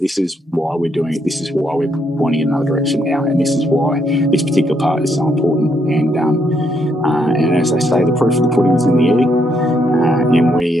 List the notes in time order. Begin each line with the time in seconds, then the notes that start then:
0.17 C#3 D#3 D#6, closed hi-hat
0.28 C#4 E5
0.52 G#4, closed hi-hat
0.87 closed hi-hat
1.22 closed hi-hat
1.56 closed hi-hat
1.91 closed hi-hat
2.26 closed hi-hat
2.60 closed hi-hat
2.86 F#4
2.95 closed hi-hat
3.30 closed hi-hat
3.64 D#5, closed hi-hat
3.99 closed hi-hat
4.33 closed hi-hat
4.68 closed hi-hat
5.03 closed hi-hat
5.38 closed hi-hat
5.72 B2, closed hi-hat
5.93 F#5
6.07 B3, closed hi-hat
6.77 closed hi-hat
7.11 closed hi-hat
7.46 closed hi-hat
7.80 closed hi-hat
8.15 closed hi-hat
8.50 closed hi-hat
8.84 closed hi-hat
9.19 closed hi-hat
9.54 closed hi-hat
9.88 closed hi-hat
10.23 closed hi-hat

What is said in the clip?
this is why we're doing it. This is why we're pointing in another direction now, and this is why this particular part is so important. And um, uh, and as I say, the proof of the pudding is in the eating, uh, and we